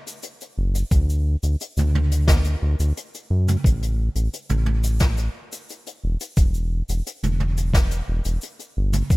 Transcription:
0.07 closed hi-hat, shaker
0.22 closed hi-hat, shaker
0.41 closed hi-hat, shaker
0.58 analog synth bass F#1
0.75 closed hi-hat, shaker
0.91 analog synth bass D2, kick, closed hi-hat, shaker
1.09 shaker
1.43 analog synth bass D2, closed hi-hat, shaker
1.60 closed hi-hat, shaker
1.77 analog synth bass D2, closed hi-hat, mid tom, shaker
1.95 mid tom
2.12 closed hi-hat, shaker
2.27 kick, snare, closed hi-hat, shaker
2.44 closed hi-hat, shaker
2.62 analog synth bass D2
2.80 analog synth bass D2, closed hi-hat, shaker
2.97 closed hi-hat, shaker
3.14 closed hi-hat, shaker
3.30 analog synth bass F#2
3.48 closed hi-hat, mid tom, shaker
3.64 analog synth bass A1, kick, closed hi-hat, shaker
3.82 closed hi-hat, shaker
4.15 analog synth bass A1, closed hi-hat, shaker
4.33 closed hi-hat, shaker
4.49 analog synth bass A1, closed hi-hat, mid tom, shaker
4.66 mid tom
4.83 closed hi-hat, shaker
4.99 kick, snare, closed hi-hat, shaker
5.17 closed hi-hat, shaker
5.52 closed hi-hat, shaker
5.69 closed hi-hat, shaker
5.87 closed hi-hat, shaker
6.04 analog synth bass E1
6.21 closed hi-hat, shaker
6.36 analog synth bass E1, kick, closed hi-hat, shaker
6.54 shaker
6.89 analog synth bass E1, closed hi-hat, shaker
7.07 closed hi-hat, shaker
7.23 analog synth bass E1, closed hi-hat, mid tom, shaker
7.40 mid tom
7.57 closed hi-hat, shaker
7.74 kick, snare, closed hi-hat, shaker
7.91 closed hi-hat, shaker
8.08 analog synth bass E1
8.25 analog synth bass E1, closed hi-hat, shaker
8.41 closed hi-hat, shaker
8.59 closed hi-hat, shaker
8.77 analog synth bass G1
8.93 closed hi-hat, mid tom, shaker
9.10 analog synth bass F#1, kick, closed hi-hat, shaker

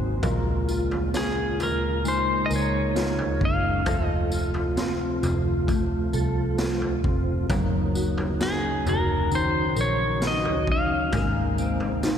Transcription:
Already playing: picked electric bass G#1, clean electric guitar G#2 F#3 C4 F#4 G#4, tonewheel organ C3 F#3 A#3 D#4
0.22 picked electric bass A#1, clean electric guitar A#2 A#4, tonewheel organ C#3 G#3 A#3 F4, kick, floor tom, tambourine
0.68 clean electric guitar F4, tambourine
0.91 floor tom
1.14 clean electric guitar C#4, pedal steel guitar G#4, snare, tambourine
1.59 picked electric bass G#1, clean electric guitar F4, floor tom, tambourine
1.63 pedal steel guitar A#4
2.04 clean electric guitar G#3, tonewheel organ D#4, tambourine
2.08 pedal steel guitar C5
2.46 clean electric guitar A#4, pedal steel guitar D#5
2.51 picked electric bass C#2, tambourine
2.56 pedal steel guitar C#5
2.95 clean electric guitar F4, snare, tambourine
3.19 floor tom
3.40 picked electric bass F#1, clean electric guitar C#4, kick
3.45 pedal steel guitar F5
3.85 picked electric bass F1, clean electric guitar F2 A4, tonewheel organ C3 F3 A3 F4, kick, floor tom, tambourine
4.05 pedal steel guitar D#5
4.31 clean electric guitar F4, tambourine
4.54 floor tom
4.77 clean electric guitar C4, snare, tambourine
5.22 picked electric bass F1, clean electric guitar F4, floor tom, tambourine
5.67 clean electric guitar A3, kick, floor tom, tambourine
6.13 picked electric bass C2, clean electric guitar A4, tambourine
6.58 clean electric guitar F4, snare, tambourine
6.82 floor tom
7.04 picked electric bass F1, clean electric guitar C4, kick
7.50 picked electric bass F#1, tonewheel organ C#3 F#3 A#3 D#4, clean electric guitar F#3 A#4, kick, floor tom, tambourine
7.95 clean electric guitar F#4, tambourine
8.18 floor tom
8.41 clean electric guitar C#4, pedal steel guitar G#4, snare, tambourine
8.86 picked electric bass F1, clean electric guitar F#4, pedal steel guitar A#4, floor tom, tambourine
9.31 clean electric guitar D#3, tonewheel organ C#4, tambourine
9.35 pedal steel guitar C5
9.76 picked electric bass A#1, clean electric guitar A#4, tambourine
9.81 pedal steel guitar C#5
10.22 clean electric guitar F#4, snare, tambourine
10.27 pedal steel guitar D#5
10.45 floor tom
10.67 picked electric bass F#1, clean electric guitar C#4, kick
10.72 pedal steel guitar F5
11.12 picked electric bass G#1, tonewheel organ C3 G#3 A#3, clean electric guitar G#3 A#4, kick, floor tom, tambourine
11.58 clean electric guitar C4, tambourine
11.80 floor tom
12.03 clean electric guitar D#4, snare, tambourine

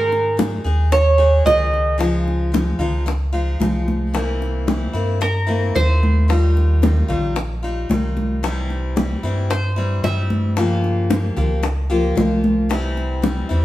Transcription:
Already playing: sub bass G#2, steel-string acoustic guitar D#3 G#3 D#4 G#4, cuban tres A#4
0.12 high bongo, high conga
0.37 steel-string acoustic guitar D#3 G#3 D#4 G#4, high bongo, high conga
0.64 sub bass D#2, steel-string acoustic guitar G#3 D#4 G#4, high bongo, high conga
0.92 cuban tres C#5, muted steel-string acoustic guitar stroke, high bongo, high conga
1.18 steel-string acoustic guitar G#3 D#4 G#4, high conga
1.45 sub bass C#2, steel-string acoustic guitar D#3 G#3 D#4 G#4, cuban tres D#5, high bongo, low bongo, high conga
1.74 high bongo
1.98 steel-string acoustic guitar C#3 F3 G#3 D#4 F4, high bongo, high conga
2.28 high bongo, high conga
2.52 steel-string acoustic guitar F3 G#3 D#4 F4, high bongo, high conga
2.78 sub bass C#2, steel-string acoustic guitar F3 G#3 D#4 F4, high bongo, high conga, low conga
3.06 muted steel-string acoustic guitar stroke, high bongo, high conga
3.33 steel-string acoustic guitar F3 G#3 D#4 F4, high conga
3.60 sub bass C2, steel-string acoustic guitar F3 G#3 D#4 F4, high bongo, low bongo, high conga
3.88 high bongo, high conga
4.14 steel-string acoustic guitar C3 E3 A#3 C4 E4, high bongo, high conga
4.41 high bongo, high conga
4.67 steel-string acoustic guitar E3 A#3 C4 E4, high bongo, high conga
4.93 sub bass G2, steel-string acoustic guitar E3 A#3 C4 E4, high bongo, high conga
5.21 cuban tres A#4, muted steel-string acoustic guitar stroke, high bongo, high conga
5.47 steel-string acoustic guitar E3 A#3 C4 E4, high conga
5.75 sub bass D#2, steel-string acoustic guitar A#3 C4 E4, cuban tres C5, high bongo, low bongo, high conga
6.03 high bongo, high conga
6.28 steel-string acoustic guitar D#3 G3 D#4 F4, high bongo
6.57 high bongo, high conga
6.82 steel-string acoustic guitar D#3 G3 D#4 F4, high bongo, high conga
7.08 sub bass A#1, steel-string acoustic guitar G3 D#4 F4, high bongo, high conga, low conga
7.36 muted steel-string acoustic guitar stroke, high bongo, high conga
7.63 steel-string acoustic guitar G3 D#4 F4, high conga
7.89 sub bass C2, steel-string acoustic guitar D#3 G3 D#4 F4, high bongo, low bongo, high conga
8.17 high bongo, high conga
8.43 steel-string acoustic guitar C3 E3 G3 C4 E4, high bongo, high conga
8.70 high bongo, high conga
8.96 steel-string acoustic guitar E3 G3 C4 E4, high bongo, high conga
9.23 sub bass G2, steel-string acoustic guitar E3 G3 C4 E4, high bongo, high conga
9.50 cuban tres C5, muted steel-string acoustic guitar stroke, high bongo, high conga
9.76 steel-string acoustic guitar E3 G3 C4 E4, high conga
10.03 sub bass G2, steel-string acoustic guitar E3 G3 C4 E4, cuban tres E5, high bongo, low bongo, high conga
10.30 high bongo, high conga
10.56 steel-string acoustic guitar C#3 F3 A#3 F4 G4, high bongo, high conga
10.84 high bongo, high conga
11.10 steel-string acoustic guitar F3 A#3 F4 G4, high bongo, high conga
11.37 sub bass C#2, steel-string acoustic guitar F3 A#3 F4 G4, high bongo, high conga, low conga
11.63 muted steel-string acoustic guitar stroke, high bongo, high conga
11.90 steel-string acoustic guitar F3 A#3 F4 G4, high conga
12.16 sub bass C2, steel-string acoustic guitar F3 A#3 F4 G4, high bongo, low bongo, high conga
12.44 high bongo, high conga
12.69 steel-string acoustic guitar C3 E3 G3 C4 E4, high bongo
12.97 high bongo, high conga
13.22 steel-string acoustic guitar E3 G3 C4 E4, high bongo, high conga
13.49 sub bass E2, steel-string acoustic guitar E3 G3 C4 E4, high bongo, high conga

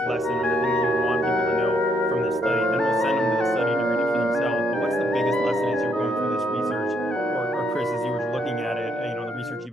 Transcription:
Already playing: flute A#4
0.06 bassoon D#2, french horn A#3, clarinet F#4
0.24 oboe A#5
0.43 oboe G#5
0.64 oboe A#5
0.84 oboe G#5
1.23 french horn F#3, clarinet D#4, flute A#4, oboe F#5
2.40 bassoon A2, french horn D#3, clarinet D#4, flute A4, oboe F5
2.61 french horn F3, clarinet F4, flute C5
2.79 french horn D#3, clarinet D#4, flute A4, oboe A5
2.97 french horn F3, clarinet F4, flute C5
3.01 oboe A#5
3.17 french horn D#3, clarinet D#4, flute B4, oboe A5
3.21 flute A4
3.37 french horn F3, clarinet F4, flute C5, oboe F#5
3.56 bassoon A#2, clarinet C#4, flute A#4 C5, oboe F5
3.60 french horn C#3
3.76 french horn F3, clarinet A#3, flute D#5
3.81 flute C#5
3.95 french horn C#3, clarinet C#4, flute A#4
4.15 french horn F3, clarinet A#3, flute C#5
4.34 french horn C#3, clarinet C#4, flute A#4, oboe G#5
4.53 french horn F3, clarinet A#3, flute C#5
4.73 bassoon G2, french horn C#3, clarinet D#4, flute D#5, oboe G5
4.93 french horn D#3, clarinet C#4, flute C#5, oboe G#5
5.13 french horn C#3, clarinet D#4, flute D#5, oboe A#5
5.33 french horn D#3, clarinet C#4, flute C#5, oboe B5
5.53 french horn C#3, clarinet D#4, flute F5, oboe A#5
5.59 flute D#5
5.73 french horn D#3, clarinet C#4, flute C#5, oboe G#5
5.93 bassoon G#2, french horn B2, clarinet D#4, flute G#4, oboe D#5
6.15 french horn D#3, clarinet B3, flute B4
6.35 french horn B2, clarinet D#4, flute G#4
6.54 french horn D#3, clarinet B3, flute B4
6.71 clarinet D#4, oboe G#5
6.75 french horn B2, flute G#4
6.95 french horn D#3, clarinet B3, flute B4
7.12 french horn F#3, clarinet D#4, flute F#4, oboe F#5
7.17 bassoon A#2
7.36 french horn D#3, clarinet F#4, flute A#4
7.54 french horn F#3, clarinet D#4, flute G#4, oboe A#5
7.59 flute F#4
7.75 french horn D#3, clarinet F#4, flute A#4, oboe B5
7.94 french horn F#3, oboe A#5
8.00 clarinet D#4, flute F#4
8.19 french horn D#3, clarinet F#4, flute A#4, oboe G#5
8.39 french horn D3, oboe F#5
8.43 clarinet D4, flute F5
8.48 flute D5
8.62 french horn F3, clarinet F4, flute A#4
8.85 french horn D3, clarinet D4, flute F5
8.92 flute D5
9.08 french horn F3, clarinet F4, flute A#4 C5
9.28 clarinet D4, flute D5, oboe F5
9.33 french horn D3
9.51 clarinet F4, flute A#4
9.56 french horn F3

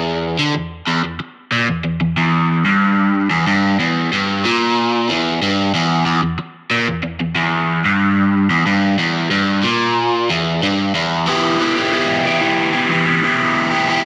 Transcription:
Already playing: overdriven electric guitar E2
0.39 overdriven electric guitar D3
0.55 overdriven electric guitar E2
0.87 overdriven electric guitar E2
1.04 overdriven electric guitar E2
1.20 muted overdriven electric guitar stroke
1.52 overdriven electric guitar A#2
1.68 overdriven electric guitar E2
1.84 overdriven electric guitar E2
2.01 overdriven electric guitar E2
2.17 overdriven electric guitar E2
2.65 overdriven electric guitar G2
3.30 overdriven electric guitar E2
3.47 overdriven electric guitar G2
3.79 overdriven electric guitar E2
4.12 overdriven electric guitar G2
4.44 overdriven electric guitar A#2
5.09 overdriven electric guitar E2
5.42 overdriven electric guitar G2
5.74 overdriven electric guitar E2
6.06 overdriven electric guitar E2
6.23 overdriven electric guitar E2
6.39 muted overdriven electric guitar stroke
6.71 overdriven electric guitar A#2
6.87 overdriven electric guitar E2
7.03 overdriven electric guitar E2
7.20 overdriven electric guitar E2
7.35 overdriven electric guitar E2
7.85 overdriven electric guitar G2
8.50 overdriven electric guitar E2
8.66 overdriven electric guitar G2
8.98 overdriven electric guitar E2
9.30 overdriven electric guitar G2
9.63 overdriven electric guitar A#2
10.29 overdriven electric guitar E2
10.63 overdriven electric guitar G2
10.94 overdriven electric guitar E2
11.26 overdriven electric guitar E3 B3 E4 G4
11.59 overdriven electric guitar E3 B3 E4 G4
11.76 overdriven electric guitar B3 E4 G4
11.91 overdriven electric guitar E3 B3 E4 G4
12.24 overdriven electric guitar E3 B3 E4 G4
12.40 overdriven electric guitar B3 E4 G4
12.72 overdriven electric guitar B3 E4 G4
12.89 overdriven electric guitar E3 B3 E4 G4
13.05 overdriven electric guitar B3 E4 G4
13.23 overdriven electric guitar E3 B3 E4 G4
13.70 overdriven electric guitar B3 E4 G4
13.88 overdriven electric guitar E3 B3 E4 G4

